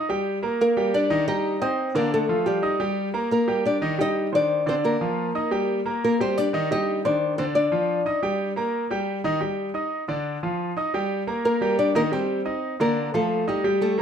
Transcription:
0.09 G3 G4 G5
0.43 A#3 A#4 A#5
0.61 A#3 A#4
0.77 G3 G4 G5
0.94 D4 D5
1.10 D#3 D#4 D#5
1.27 G3 D#4 G4 D#5 G5
1.61 C4 D#4 C5 D#5 D#6
1.95 D3 A#3 D4 A#4 D5
2.14 A3 A4
2.29 F3 F4 F5
2.46 G3 G4
2.63 D#4 D#5 D#6
2.80 G3 G4 G5
3.14 A#3 A#4 A#5
3.31 A#3 A#4
3.48 G3 G4 G5
3.66 D4 D5
3.82 D#3 D#4 D#5
3.98 G3 D#4 G4 D#5 G5
4.32 D#3 D4 C5 D5
4.66 D3 C4 D4 C5 D5
4.84 A#3 A#4
5.01 F3 F4 F5
5.35 D#4 D#5 D#6
5.51 G3 G4 G5
5.86 A#3 A#4 A#5
6.04 A#3 A#4
6.20 G3 C4 G4 C5 G5
6.38 D4 D5
6.53 D#3 D#4 D#5
6.71 G3 D#4 G4 D#5 G5
7.05 D#3 D4 C5 D5
7.38 D3 C4 D4 C5 D5
7.55 D4 D5
7.71 F3 F4 F5
8.06 D#4 D#5 D#6
8.22 G3 G4 G5
8.56 A#3 A#4 A#5
8.91 G3 G4 G5
9.24 D#3 D#4 D#5
9.41 G3 G4 G5
9.74 D#4 D#5 D#6
10.08 D3 D4 D5
10.43 F3 F4 F5
10.77 D#4 D#5 D#6
10.94 G3 G4 G5
11.27 A#3 A#4 A#5
11.45 A#3 A#4
11.61 G3 G4 G5
11.79 D4 D5
11.95 D#3 A#3 D#4 A#4 D#5
12.12 G3 C4 G4 C5 G5
12.45 D#4 D#5 D#6
12.80 D3 A#3 D4 A#4 D5
13.14 F3 A3 F4 A4 F5
13.47 G3 D#4 G4 D#5 D#6
13.64 G3 G4 G5
13.81 A3 A4
13.98 A#3 A#4

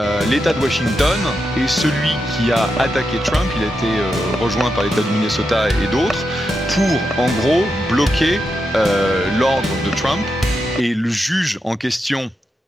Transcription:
Already playing: E1 E3 D5
0.01 B3 E4 G4 B5
0.09 B5
0.17 D2 B4 E5 B5, snare, ride
0.28 E5
0.35 E5
0.40 B3 E4 G4 E5
0.51 E5
0.59 E1 E3 B3 E4 G4 E5, snare
0.65 E5
0.73 E5
0.79 G5, muted distorted electric guitar stroke
0.86 snare
0.98 B1 B2 F#3 B3 D4 F#4 B4 F#5, kick, splash, crash
1.07 F#5
1.14 F#5
1.22 F#5
1.29 F#5
1.37 B1 F#3 B3 D4 F#4 F#5
1.45 F#5
1.54 F#4 F#5
1.58 B3 D4 F#5
1.69 F#5
1.76 D2 B2 F#3 B3 D4 F#4 D5 F#5, snare, ride
1.84 F#5
1.91 F#5
2.00 F#5
2.07 F#5
2.15 B1 F#3 B3 D4 F#4 F#5
2.21 F#5
2.29 F#5
2.35 B3 D4 F#4 F#5
2.44 F#5
2.51 F#5
2.56 B1 B4 E5, snare, ride
2.63 E5
2.71 F#4 E5
2.76 B3 D4 E5
2.86 E5
2.94 B1 F#3 B3 D4 B4 E5
2.98 F#4 E5
3.08 E5
3.14 B3 D4 F#4 E5, muted distorted electric guitar stroke
3.23 E5
3.34 B1 B2 F#3 B3 D4 F#4 D5, kick, ride
3.43 D5
3.50 D5
3.57 D5
3.66 D5
3.73 B1 F#3 B3 D4 F#4 D5 E5
3.82 D5
3.89 F#4 D5
3.94 B3 D4 D5
4.04 D5
4.12 B1 B2 F#3 B3 D4 F#4 D5, snare, ride
4.19 D5
4.27 D5
4.35 D5
4.42 D5
4.52 B1 F#3 B3 D4 F#4 D5
4.58 D5
4.66 D5
4.71 B3 D4 F#4 D5
4.81 D5
4.89 A2 B4 D5 E5, snare, ride
4.99 E5
5.07 F#4 E5
5.12 B3 D4 E5
5.23 E5
5.29 D2 F#3 B3 D4 F#4 E5
5.37 E5
5.45 E5
5.49 B3 D4 F#4 G5, muted distorted electric guitar stroke
5.69 E1 E3 B3 E4 G4 B4 F#5, kick, ride
5.77 F#5
5.84 F#5
5.92 F#5
5.99 F#5
6.07 E1 E3 B3 F#5
6.12 E4 G4 F#5
6.21 F#5
6.29 B3 E4 G4 F#5
6.36 F#5
6.44 F#5
6.48 G1 E3 B3 E4 G4 D5 G5, snare, ride
6.57 G5
6.64 G5
6.72 G5
6.77 G5
6.86 E1 E3 B3 E4 G5
6.91 G4 G5
7.00 G5
7.07 B3 E4 G4 G5
7.16 G5
7.23 G5
7.28 E1 B4 A5, snare, ride
7.36 A5
7.42 A5
7.47 B3 E4 G4 A5
7.58 A5
7.65 E1 E3 B3 E4 B4 A5
7.69 G4 A5
7.79 A5
7.86 B3 E4 G4 A5, muted distorted electric guitar stroke
7.95 A5
8.02 A5
8.06 E1 E3 B3 E4 G4 G5, kick, ride
8.13 G5
8.21 G5
8.29 G5
8.36 G5
8.44 E1 E3 B3 E4 E5 G5
8.49 G4
8.53 G5
8.59 G5
8.65 B3 E4 G4 G5
8.76 G5
8.83 E1 E3 B3 E4 G4 D5 G5, snare, ride
8.92 G5
8.99 G5
9.06 G5
9.13 G5
9.21 E1 E3 B3 G5
9.26 E4 G4
9.30 G5
9.38 G5
9.43 B3 E4 G4 G5
9.53 G5
9.61 D2 B4 G5 B5, snare, ride
9.71 B5
9.79 G4 B5
9.84 B3 E4 B5
9.94 B5
10.01 E1 E3 B3 E4 G4 B5
10.10 B5
10.17 B5
10.23 B3 E4 G4 A5, muted distorted electric guitar stroke
10.42 B1 B2 F#3 B3 D4 F#4 B4 B5, kick, crash
10.49 B5
10.57 B5
10.65 B5
10.71 B5

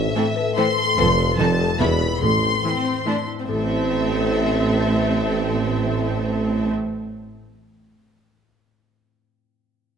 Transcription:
Already playing: A2 A3 A4 C5 E5
0.16 E3 A3 C4 E4 A4
0.36 A4 B4
0.57 E3 A3 C4 A4 C5 E5 C6
0.78 A4
0.97 F1 F2 F3 A3 C4 A4 B4
1.18 F4 A4
1.38 F1 F2 D#3 A3 D#4 A4 A5
1.59 D#4 A4
1.80 E1 E2 E3 B3 E4 G#4 B5
2.01 E4 E5
2.21 A1 A2 A4 C6
2.43 C4
2.64 E3 A3 C4 E4
2.85 C5
3.06 E3 A3 D4 E5
3.27 E4
3.39 C4
3.48 A1 A2 C4 A4 E5
3.55 A3
3.62 C4
3.69 E4
3.76 E5

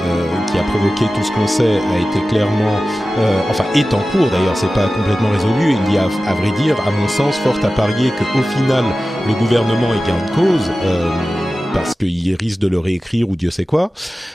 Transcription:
Already playing: C#2 G#2 C#3 G#3 B3 C#4 E4 G#4 C#5 G#5 C#6
0.13 C#4 G#4 E5
0.30 G#1 G#2 C4 D#4 F#4 G#4 G#5 C6
0.48 D#4 G#4 A4 A5
0.64 C4 C#4 F#4 G#4 G#5
0.82 D#4 G#4 A4 A5
0.96 G#1 G#2 C4 F#4 G#4 G#5
1.01 D#5
1.14 D#4 G#4 A4 A5
1.31 C4 F#4 G#4 A4 G#5 C#6
1.48 D#4 G#4 A4 A5
1.64 G#1 G#2 D#3 C4 F#4 G#4 G#5 C6
1.83 D#4 G#4 A4 A5
1.99 C4 C#4 F#4 G#4 G#5
2.16 D#4 G#4 A4 A5
2.33 G#1 G#2 C4 F#4 G#4 D#5 G#5
2.50 D#4 G#4 A4 A5 C#6
2.66 C4 F#4 G#4 A4 G#5 D#6
2.82 D#4 G#4 A4 A5 C6
2.99 A1 A2 A3 E4 F#4 G#4 G#5 C#6
3.16 C#4 G#4 A4 A5
3.33 A3 B3 E4 G#4 G#5
3.50 C#4 G#4 A4 A5
3.66 A1 A2 A3 E4 G#4 C#5 G#5 E6
3.82 C#4 G#4 A4 A5
3.98 A3 C#4 E4 G#4 G#5
4.14 C#4 G#4 A4 A5
4.32 F#1 F#2 A3 F#4 C#5 F#5 D#6
4.49 C#4 A4 A5
4.66 A3 B3 F#4 C#5 F#5
4.84 C#4 A4 A5
5.02 F#1 F#2 A3 F#4 C#5 F#5
5.20 C#4 A4 A5
5.38 A3 F#4 A4 C#5 F#5 C#6
5.56 C#4 A4 A5
5.74 G#1 G#2 C4 D#4 C5 G#5 C6
5.92 G#3 C4 G#4 C6
6.11 F#3 C4 D#4 C5 G#5
6.30 G#3 C4 G#4 C6
6.49 G#1 G#2 D#4 G#4 C5 G#5
6.68 G#3 G#4 C6
6.87 E4 G#4 C5 G#5 C#6
7.06 G#3 G#4 C6 D#6
7.26 G#1 G#2 D#3 D#4 C5 G#5 F#6
7.45 G#3 G#4 C6 E6
7.63 F#3 C#4 C5 G#5 F#6
7.82 G#3 G#4 C6 G#6
8.00 G#1 G#2 D#4 G#4 C5 G#5 F#6
8.19 G#3 G#4 C6 E6
8.37 F#4 G#4 C5 G#5 D#6
8.57 G#3 G#4 C6
8.75 C#2 C#3 G#3 E4 C#5 G#5 C#6
8.96 E3 G#3 C#4 G#4 E5
9.17 F#3 G#3 E4 F#4 C#5 G#5
9.38 E3 G#3 C#4 G#4 E5
9.56 C#2 C#3 G#3 E4 G#4 C#5 G#5 G#6
9.78 E3 G#3 C#4 G#4 E5
9.94 G#3 E4 G#4 C#5 G#5
10.12 E3 G#3 C#4 G#4 E5
10.30 C#2 G#2 C#3 G#3 E4 C#5 G#5 F#6
10.48 E3 G#3 C#4 G#4 E5
10.67 F#3 G#3 E4 C#5 G#5
10.84 E3 G#3 C#4 G#4 E5 E6
11.01 C#2 C#3 G#3 E4 F#4 G#4 C#5 G#5 D#6
11.18 E3 G#3 C#4 G#4 E5 F#6
11.33 G#3 E4 G#4 C#5 G#5
11.38 E6
11.51 E3 G#3 C#4 G#4 E5
11.68 B1 B2 D#3 D#4 F#4 G#4 D#5 D#6
11.84 F#3 D#4 F#4 B4 F#5

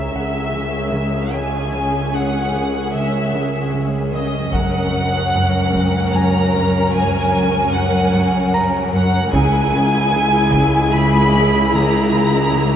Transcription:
Already playing: C#2 C#4 G#4 E5
0.13 C#3 F#5
0.53 C#3
0.93 C#3
1.33 C#3 G#5
1.73 C#3
2.13 C#3 F#5
2.53 C#3
2.93 C#3 E5
3.33 C#3
3.73 C#3
4.13 C#3 D#5
4.52 F#1 C#2 F#2 C#4 A#4 F#5, taiko
4.93 F#2
5.34 F#2
5.72 F#2, taiko
6.12 F#2 A#5
6.16 G#5
6.53 F#2
6.93 F#2 G#5
7.33 F#2
7.73 F#2 F#5
8.13 F#2
8.52 F#2 A#5
8.93 F#2 F#5
9.32 C#2 C#3 E4 G#4 G#5, taiko
9.74 C#3
10.14 C#3
10.53 C#3, taiko
10.93 C#3 B5
11.33 C#3
11.74 C#3 A#5
12.14 C#3
12.54 C#3

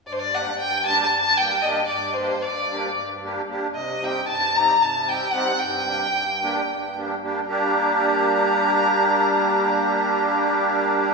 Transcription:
0.06 G2 D5
0.13 C5
0.19 D5
0.33 G3 A#3 D4 G4 F#5
0.59 G2 G5
0.86 G3 A#3 D4 G4 A5
1.04 A5
1.13 G2
1.19 A5
1.38 G3 A#3 D4 G4 G5
1.61 G3 A#3 D4 G4 D#5
1.86 G2 D5
2.14 G3 A#3 C5
2.18 D4 G4
2.42 G2 D5
2.72 G3 A#3 D4 G4
2.97 G2
3.22 G3 A#3 D4 G4
3.49 G3 A#3 D4 G4
3.74 C3 D#5
4.01 G3 C4 D#4 G4 G5
4.27 G2 A5
4.56 G3 C4 D#4 G4 A#5
4.82 C3 A5
5.08 G3 C4 D#4 G4 G5
5.32 G3 C4 D#4 G4 F#5
5.59 G2 G5
5.86 G3 A#3 D4 G4
6.13 G2
6.42 G3 A#3 D4 G4
6.69 G2
6.96 G3 A#3 D4 G4
7.22 G3 A#3 D4 G4
7.48 G3 A#3 D4 G4 A#5

